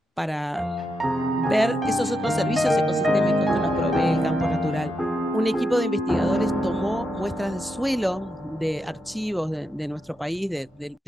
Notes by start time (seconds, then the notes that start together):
0.55 F2 F5
1.00 C3 C4 G#4 A#5
1.43 C3 C4 G#4 G#5
1.82 G2 G5
2.24 D#3 A#3 A#4 F5
2.56 D#5
2.66 D#3 A#3 A#4 G5
3.05 G#2 D#3 C4 G#4 D#5
3.47 C2 F3 C4 G#4 G#5
3.93 C2 E3 C4 A#4 G5
4.41 F2 F5
4.99 F3 C4 G#4
5.54 F3 C4 G#4
6.09 F1 C2 F3 G#3 C4 F4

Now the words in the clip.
para ver esos otros servicios ecosistémicos que nos provee el campo natural. Un equipo de investigadores tomó muestras de suelo de archivos de, nuestro país, de,